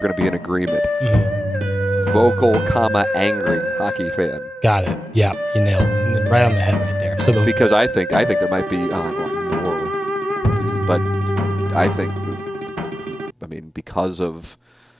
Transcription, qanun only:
Already playing: D#5
0.67 D5
1.61 B4
2.54 C5
5.33 D5
5.80 C5
6.26 D5
6.50 D#5
6.73 D5
7.19 C5
7.33 C5
8.12 D5
8.59 G4
8.67 G4
8.74 G4
8.83 G4
8.91 G4
8.97 G4
9.04 G4
9.11 G4
9.19 G4
9.26 G4
9.34 G4
9.40 G4
9.49 G4
9.57 G4
9.65 G4
9.71 G4
9.78 G4
9.85 G4
9.94 G4
10.02 G4
10.08 G4
10.15 G4
10.22 G4
10.30 G4
10.36 G4
10.44 G4
10.53 G4
10.60 G4
10.68 G4
10.75 G4
10.83 G4
10.90 G4
10.97 G4
11.05 G4
11.14 G4
11.21 G4
11.29 G4
11.36 G4
11.44 G4
11.51 G4
11.58 G4
11.66 G4
11.73 G4
11.81 G4
11.88 G4
11.95 G4
12.02 G4
12.09 G4
12.16 G4
12.23 G4
12.32 G4
12.39 G4
12.46 G4
12.55 G4
12.61 G4
12.68 G4
12.77 G4
12.84 G4
12.92 G4
12.99 G4
13.07 G4
13.13 G4
13.20 G4
13.27 G4

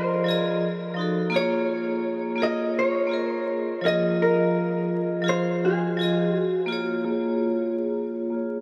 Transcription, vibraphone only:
Already playing: F3 F4 G#4 D5 D#5
0.24 F3 F4
0.28 G#4 D#5
0.94 F3 D#4
0.99 F#4 A4
1.30 A#3 F4
1.34 G#4 C#5
2.36 A#3 F4
2.40 G#4 C#5
3.07 A#3 F4
3.11 G#4 A#4
3.82 F3 F4
3.86 G#4 D#5
5.22 F3 F4
5.26 G#4 F5
5.97 F3 F4
6.01 G#4 D#5
6.66 A#3 F4
6.70 G#4 C#5
7.05 A#3 F4
7.10 G#4 C#5
8.30 A#3 F4
8.34 G#4 C#5

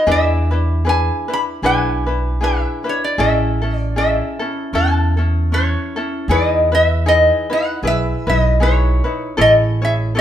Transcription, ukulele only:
0.07 D4 E4 G#4 B4
0.51 D4 E4 B4
0.85 D4 E4 G#4 B4
1.28 D4 E4 B4
1.63 D4 E4 G#4 B4
2.06 D4 E4 B4
2.41 D4 E4 G#4 B4
2.84 D4 E4 B4
3.18 C#4 E4 G#4 A4
3.62 C#4 E4 A4
3.96 C#4 E4 G#4 A4
4.39 C#4 E4 A4
4.73 C#4 E4 A4
5.17 C#4 E4 A4
5.52 C#4 E4 A4
5.96 C#4 E4 A4
6.29 D#4 E4 G#4 B4
6.72 E4 B4
7.06 D#4 E4 G#4 B4
7.50 D#4 E4 B4
7.83 E4 G#4 B4
8.27 D#4 E4 B4
8.60 D#4 E4 G#4 B4
9.04 D#4 E4 B4
9.37 E4 G#4 A4 C#5
9.82 E4 G#4 C#5
10.15 E4 G#4 A4 C#5

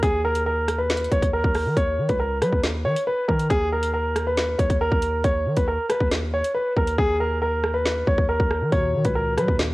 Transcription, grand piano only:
0.03 G#4
0.25 A#4
0.46 A#4
0.78 B4
1.12 C#5
1.33 A#4
1.77 C#5
2.09 B4
2.20 A#4
2.42 B4
2.85 C#5
3.07 B4
3.28 A#4
3.50 G#4
3.72 A#4
3.94 A#4
4.27 B4
4.59 C#5
4.81 A#4
5.24 C#5
5.57 B4
5.68 A#4
5.90 B4
6.33 C#5
6.54 B4
6.77 A#4
6.98 G#4
7.20 A#4
7.42 A#4
7.74 B4
8.08 C#5
8.29 A#4
8.72 C#5
9.05 B4
9.15 A#4
9.38 B4

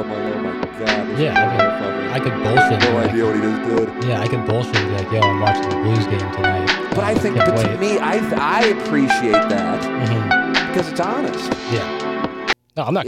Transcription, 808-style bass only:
Already playing: A1
0.63 A1
1.84 D1
3.05 D1
3.29 D1
3.77 E1
4.50 E1
5.71 B1
6.92 B1
7.16 B2
7.65 A1
8.37 A1
9.58 D1
10.79 D1
11.03 D1
11.52 E1
12.24 E1

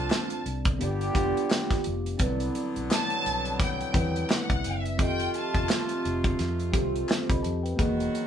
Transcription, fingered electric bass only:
0.46 C2
0.81 G1
1.15 F1
1.71 muted fingered electric bass stroke
1.87 F1
2.20 C2
2.77 B1
3.26 B1
3.95 E2
4.51 C2
4.65 F#1
4.99 F1
5.55 F1
6.05 F1
6.40 F2
6.74 C2
7.11 muted fingered electric bass stroke
7.30 C2
7.45 F2
7.79 E1

